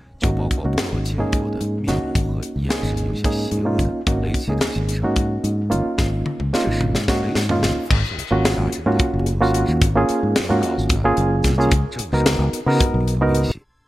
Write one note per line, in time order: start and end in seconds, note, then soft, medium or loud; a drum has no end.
0.22 0.46 G#1 medium
0.22 0.57 A#3 medium
0.22 0.58 C#4 medium
0.22 0.58 D#4 medium
0.22 0.58 F#4 medium
0.22 kick medium
0.22 closed hi-hat medium
0.51 kick medium
0.51 closed hi-hat medium
0.64 0.76 C#2 medium
0.64 1.10 A#3 medium
0.64 1.11 C#4 medium
0.64 1.11 D#4 medium
0.64 1.11 F#4 medium
0.78 snare medium
0.78 closed hi-hat medium
0.93 1.22 G#1 medium
1.05 closed hi-hat medium
1.18 1.54 G#2 medium
1.18 1.76 A#3 medium
1.18 1.77 C#4 medium
1.18 1.77 D#4 medium
1.18 1.77 G#4 medium
1.32 kick medium
1.32 closed hi-hat medium
1.61 1.89 G#2 medium
1.61 closed hi-hat soft
1.87 1.99 G#1 medium
1.87 2.56 A#3 medium
1.87 2.57 C#4 medium
1.87 2.57 D#4 medium
1.87 2.57 F#4 medium
1.87 snare soft
1.87 closed hi-hat soft
2.15 2.38 G#1 medium
2.15 kick medium
2.15 closed hi-hat medium
2.43 closed hi-hat medium
2.56 2.67 C#2 medium
2.69 3.16 A#3 medium
2.69 3.16 C#4 medium
2.69 3.16 D#4 medium
2.69 3.16 G#4 medium
2.69 muted fingered electric bass stroke soft
2.69 snare medium
2.69 closed hi-hat medium
2.83 3.12 G#1 medium
2.97 closed hi-hat medium
3.10 3.45 G#2 medium
3.24 3.59 A#3 medium
3.24 3.59 C#4 medium
3.24 3.59 D#4 medium
3.24 3.60 G#4 medium
3.24 kick medium
3.24 closed hi-hat medium
3.51 3.80 G#2 medium
3.51 closed hi-hat soft
3.65 4.00 A#3 medium
3.65 4.00 C#4 medium
3.65 4.00 D#4 medium
3.65 4.01 F4 medium
3.79 3.90 G#1 medium
3.79 kick medium
3.79 closed hi-hat soft
3.92 muted fingered electric bass stroke soft
4.07 4.30 G#1 medium
4.07 4.42 A#3 medium
4.07 4.42 C#4 medium
4.07 4.42 D#4 medium
4.07 4.42 F#4 medium
4.07 kick medium
4.07 closed hi-hat medium
4.34 kick medium
4.34 closed hi-hat medium
4.48 4.59 C#2 medium
4.48 4.94 A#3 medium
4.48 4.95 C#4 medium
4.48 4.95 D#4 medium
4.48 4.95 G#4 medium
4.61 snare medium
4.61 closed hi-hat medium
4.76 5.04 G#1 medium
4.89 closed hi-hat medium
5.02 5.37 G#2 medium
5.02 5.60 A#3 medium
5.02 5.61 C#4 medium
5.02 5.61 D#4 medium
5.02 5.61 F#4 medium
5.16 kick medium
5.16 closed hi-hat medium
5.44 5.73 G#2 medium
5.44 closed hi-hat medium
5.70 5.83 G#1 medium
5.70 6.40 A#3 medium
5.70 6.40 C#4 medium
5.70 6.40 D#4 medium
5.70 6.40 F4 medium
5.70 closed hi-hat medium
5.98 6.22 G#1 medium
5.98 kick medium
5.98 snare soft
6.26 high tom medium
6.40 6.51 C#2 medium
6.40 high tom soft
6.53 6.99 A#3 medium
6.53 6.99 C#4 medium
6.53 7.00 D#4 medium
6.53 7.00 F4 medium
6.53 snare medium
6.67 6.96 G#1 medium
6.81 mid tom medium
6.94 7.29 G#2 medium
6.94 snare soft
7.08 7.42 A#3 medium
7.08 7.43 C#4 medium
7.08 7.43 D#4 medium
7.08 7.43 F#4 medium
7.08 kick medium
7.08 snare medium
7.35 7.65 G#2 medium
7.35 snare medium
7.49 7.84 A#3 medium
7.49 7.84 C#4 medium
7.49 7.84 D#4 medium
7.49 7.84 F4 medium
7.49 floor tom medium
7.63 7.74 G#1 medium
7.63 snare medium
7.91 8.02 G#1 medium
7.91 kick loud
7.91 crash medium
8.18 muted fingered electric bass stroke soft
8.18 closed hi-hat medium
8.31 8.54 G#1 medium
8.31 8.77 A#3 medium
8.31 8.77 C#4 medium
8.31 8.77 F4 medium
8.31 8.78 F#4 medium
8.45 snare loud
8.45 closed hi-hat medium
8.58 8.69 G#1 medium
8.72 closed hi-hat medium
8.86 8.97 G#2 medium
8.86 9.32 A#3 medium
8.86 9.32 C#4 medium
8.86 9.32 F4 medium
8.86 9.32 F#4 medium
8.99 muted fingered electric bass stroke soft
8.99 kick medium
8.99 closed hi-hat medium
9.14 9.41 F#1 medium
9.26 closed hi-hat medium
9.40 9.63 G#1 loud
9.40 9.86 A#3 medium
9.40 9.87 C#4 medium
9.40 9.87 F4 medium
9.40 9.87 F#4 loud
9.54 closed hi-hat medium
9.68 9.79 D#2 medium
9.81 10.04 G#1 loud
9.81 kick loud
9.81 closed hi-hat medium
9.95 10.41 A#3 medium
9.95 10.41 C#4 medium
9.95 10.41 F4 medium
9.95 10.42 G#4 medium
10.09 muted fingered electric bass stroke soft
10.09 closed hi-hat medium
10.23 10.34 G#2 medium
10.36 muted fingered electric bass stroke soft
10.36 snare loud
10.36 closed hi-hat medium
10.49 10.61 G#2 medium
10.49 10.95 A#3 medium
10.49 10.95 C#4 medium
10.49 10.95 F4 medium
10.49 10.96 F#4 medium
10.63 closed hi-hat medium
10.78 11.11 G#1 medium
10.89 kick loud
10.89 closed hi-hat medium
11.04 11.50 A#3 medium
11.04 11.50 C#4 medium
11.04 11.50 F4 medium
11.04 11.50 G#4 loud
11.17 11.40 F#1 loud
11.17 closed hi-hat medium
11.44 11.72 C2 medium
11.44 kick medium
11.44 snare soft
11.44 closed hi-hat medium
11.58 11.72 A#3 medium
11.58 11.72 C#4 medium
11.58 11.72 F4 medium
11.58 11.73 G#4 medium
11.71 11.83 C#2 loud
11.71 kick loud
11.71 closed hi-hat medium
11.99 muted fingered electric bass stroke soft
11.99 closed hi-hat medium
12.13 12.35 C#2 medium
12.13 12.59 B3 medium
12.13 12.59 D#4 medium
12.13 12.59 F#4 medium
12.13 12.59 A#4 medium
12.26 snare loud
12.26 closed hi-hat medium
12.39 12.51 C#2 medium
12.53 muted fingered electric bass stroke soft
12.53 closed hi-hat medium
12.66 12.78 C#3 medium
12.66 13.13 B3 medium
12.66 13.13 D#4 medium
12.66 13.13 F#4 medium
12.66 13.13 A#4 medium
12.80 kick loud
12.80 closed hi-hat medium
12.94 13.21 B1 medium
13.08 closed hi-hat medium
13.21 13.44 C#2 medium
13.21 13.52 B3 medium
13.21 13.52 D#4 medium
13.21 13.52 F#4 medium
13.21 13.52 A#4 medium
13.35 closed hi-hat medium
13.48 13.52 G#1 medium